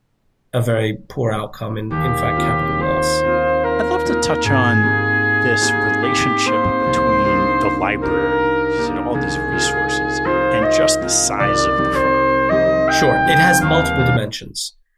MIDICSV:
0, 0, Header, 1, 3, 480
1, 0, Start_track
1, 0, Key_signature, -3, "major"
1, 0, Tempo, 840336
1, 1091, Tempo, 906344
1, 1092, Time_signature, 3, 2, 24, 8
1, 1571, Tempo, 829876
1, 2051, Tempo, 785340
1, 3011, Tempo, 820793
1, 3971, Tempo, 773196
1, 4931, Tempo, 744417
1, 8648, End_track
2, 0, Start_track
2, 0, Title_t, "Oboe"
2, 0, Program_c, 0, 68
2, 1093, Note_on_c, 0, 67, 47
2, 1571, Note_on_c, 0, 72, 47
2, 1579, Note_off_c, 0, 67, 0
2, 2049, Note_on_c, 0, 70, 50
2, 2058, Note_off_c, 0, 72, 0
2, 2540, Note_off_c, 0, 70, 0
2, 2544, Note_on_c, 0, 68, 53
2, 3486, Note_on_c, 0, 67, 46
2, 3494, Note_off_c, 0, 68, 0
2, 3743, Note_on_c, 0, 72, 59
2, 3752, Note_off_c, 0, 67, 0
2, 4588, Note_off_c, 0, 72, 0
2, 4693, Note_on_c, 0, 70, 55
2, 5228, Note_off_c, 0, 70, 0
2, 5402, Note_on_c, 0, 68, 55
2, 6126, Note_on_c, 0, 72, 59
2, 6136, Note_off_c, 0, 68, 0
2, 6365, Note_on_c, 0, 75, 57
2, 6375, Note_off_c, 0, 72, 0
2, 6609, Note_off_c, 0, 75, 0
2, 6861, Note_on_c, 0, 74, 66
2, 7222, Note_on_c, 0, 72, 59
2, 7232, Note_off_c, 0, 74, 0
2, 7572, Note_on_c, 0, 75, 63
2, 7581, Note_off_c, 0, 72, 0
2, 7819, Note_on_c, 0, 79, 75
2, 7829, Note_off_c, 0, 75, 0
2, 8284, Note_off_c, 0, 79, 0
2, 8288, Note_on_c, 0, 77, 62
2, 8648, Note_off_c, 0, 77, 0
2, 8648, End_track
3, 0, Start_track
3, 0, Title_t, "Harp"
3, 0, Program_c, 1, 46
3, 1088, Note_on_c, 1, 39, 33
3, 1328, Note_on_c, 1, 58, 25
3, 1329, Note_on_c, 1, 60, 26
3, 1333, Note_on_c, 1, 63, 26
3, 1334, Note_on_c, 1, 65, 28
3, 1809, Note_off_c, 1, 58, 0
3, 1809, Note_off_c, 1, 60, 0
3, 1813, Note_off_c, 1, 63, 0
3, 1814, Note_on_c, 1, 58, 25
3, 1815, Note_off_c, 1, 65, 0
3, 1818, Note_on_c, 1, 60, 26
3, 1818, Note_on_c, 1, 63, 25
3, 1824, Note_on_c, 1, 65, 26
3, 2293, Note_off_c, 1, 58, 0
3, 2293, Note_off_c, 1, 60, 0
3, 2297, Note_off_c, 1, 63, 0
3, 2298, Note_on_c, 1, 58, 27
3, 2300, Note_off_c, 1, 65, 0
3, 2302, Note_on_c, 1, 60, 25
3, 2304, Note_on_c, 1, 63, 26
3, 2307, Note_on_c, 1, 65, 27
3, 2538, Note_on_c, 1, 44, 36
3, 2559, Note_off_c, 1, 39, 0
3, 2565, Note_off_c, 1, 65, 0
3, 2768, Note_off_c, 1, 58, 0
3, 2769, Note_off_c, 1, 60, 0
3, 2771, Note_off_c, 1, 63, 0
3, 2774, Note_on_c, 1, 58, 27
3, 2778, Note_on_c, 1, 60, 27
3, 2779, Note_on_c, 1, 63, 25
3, 2783, Note_on_c, 1, 67, 28
3, 3233, Note_off_c, 1, 58, 0
3, 3235, Note_off_c, 1, 60, 0
3, 3238, Note_off_c, 1, 63, 0
3, 3239, Note_on_c, 1, 58, 28
3, 3241, Note_off_c, 1, 67, 0
3, 3243, Note_on_c, 1, 60, 27
3, 3245, Note_on_c, 1, 63, 27
3, 3248, Note_on_c, 1, 67, 31
3, 3730, Note_off_c, 1, 58, 0
3, 3732, Note_off_c, 1, 60, 0
3, 3736, Note_off_c, 1, 63, 0
3, 3736, Note_on_c, 1, 58, 27
3, 3737, Note_off_c, 1, 67, 0
3, 3741, Note_on_c, 1, 60, 26
3, 3741, Note_on_c, 1, 63, 27
3, 3746, Note_on_c, 1, 67, 29
3, 3972, Note_on_c, 1, 36, 37
3, 3989, Note_off_c, 1, 44, 0
3, 4201, Note_off_c, 1, 58, 0
3, 4208, Note_off_c, 1, 63, 0
3, 4209, Note_on_c, 1, 58, 27
3, 4211, Note_off_c, 1, 67, 0
3, 4212, Note_on_c, 1, 62, 29
3, 4215, Note_on_c, 1, 63, 29
3, 4218, Note_on_c, 1, 67, 28
3, 4685, Note_off_c, 1, 58, 0
3, 4687, Note_off_c, 1, 62, 0
3, 4691, Note_off_c, 1, 63, 0
3, 4691, Note_on_c, 1, 58, 28
3, 4693, Note_off_c, 1, 67, 0
3, 4697, Note_on_c, 1, 62, 28
3, 4698, Note_on_c, 1, 63, 29
3, 4701, Note_on_c, 1, 67, 30
3, 5163, Note_off_c, 1, 58, 0
3, 5164, Note_off_c, 1, 62, 0
3, 5168, Note_off_c, 1, 63, 0
3, 5169, Note_on_c, 1, 58, 28
3, 5170, Note_off_c, 1, 67, 0
3, 5174, Note_on_c, 1, 62, 27
3, 5176, Note_on_c, 1, 63, 29
3, 5178, Note_on_c, 1, 67, 31
3, 5399, Note_off_c, 1, 36, 0
3, 5407, Note_on_c, 1, 36, 38
3, 5428, Note_off_c, 1, 58, 0
3, 5428, Note_off_c, 1, 62, 0
3, 5431, Note_off_c, 1, 67, 0
3, 5640, Note_off_c, 1, 60, 0
3, 5643, Note_off_c, 1, 63, 0
3, 5644, Note_on_c, 1, 56, 32
3, 5649, Note_on_c, 1, 60, 29
3, 5649, Note_on_c, 1, 63, 30
3, 5654, Note_on_c, 1, 65, 31
3, 6116, Note_off_c, 1, 56, 0
3, 6118, Note_off_c, 1, 60, 0
3, 6122, Note_on_c, 1, 56, 31
3, 6124, Note_off_c, 1, 63, 0
3, 6125, Note_off_c, 1, 65, 0
3, 6128, Note_on_c, 1, 60, 31
3, 6130, Note_on_c, 1, 63, 31
3, 6135, Note_on_c, 1, 65, 35
3, 6601, Note_off_c, 1, 56, 0
3, 6604, Note_off_c, 1, 60, 0
3, 6606, Note_off_c, 1, 63, 0
3, 6609, Note_on_c, 1, 56, 31
3, 6610, Note_off_c, 1, 65, 0
3, 6610, Note_on_c, 1, 60, 31
3, 6615, Note_on_c, 1, 63, 32
3, 6618, Note_on_c, 1, 65, 35
3, 6853, Note_off_c, 1, 36, 0
3, 6860, Note_on_c, 1, 36, 44
3, 6878, Note_off_c, 1, 56, 0
3, 6883, Note_off_c, 1, 65, 0
3, 7099, Note_off_c, 1, 60, 0
3, 7101, Note_off_c, 1, 63, 0
3, 7103, Note_on_c, 1, 55, 34
3, 7105, Note_on_c, 1, 60, 34
3, 7110, Note_on_c, 1, 63, 33
3, 7112, Note_on_c, 1, 67, 36
3, 7571, Note_off_c, 1, 55, 0
3, 7574, Note_off_c, 1, 60, 0
3, 7577, Note_off_c, 1, 63, 0
3, 7579, Note_on_c, 1, 55, 33
3, 7579, Note_on_c, 1, 60, 36
3, 7580, Note_off_c, 1, 67, 0
3, 7587, Note_on_c, 1, 63, 34
3, 7588, Note_on_c, 1, 67, 38
3, 8049, Note_off_c, 1, 55, 0
3, 8052, Note_off_c, 1, 60, 0
3, 8053, Note_off_c, 1, 63, 0
3, 8056, Note_off_c, 1, 67, 0
3, 8056, Note_on_c, 1, 55, 35
3, 8057, Note_on_c, 1, 60, 34
3, 8063, Note_on_c, 1, 63, 34
3, 8064, Note_on_c, 1, 67, 39
3, 8293, Note_on_c, 1, 39, 46
3, 8311, Note_off_c, 1, 36, 0
3, 8312, Note_off_c, 1, 60, 0
3, 8521, Note_off_c, 1, 55, 0
3, 8527, Note_on_c, 1, 55, 33
3, 8530, Note_off_c, 1, 67, 0
3, 8533, Note_on_c, 1, 58, 35
3, 8535, Note_on_c, 1, 62, 33
3, 8538, Note_on_c, 1, 67, 37
3, 8648, Note_off_c, 1, 39, 0
3, 8648, Note_off_c, 1, 55, 0
3, 8648, Note_off_c, 1, 58, 0
3, 8648, Note_off_c, 1, 62, 0
3, 8648, Note_off_c, 1, 63, 0
3, 8648, Note_off_c, 1, 67, 0
3, 8648, End_track
0, 0, End_of_file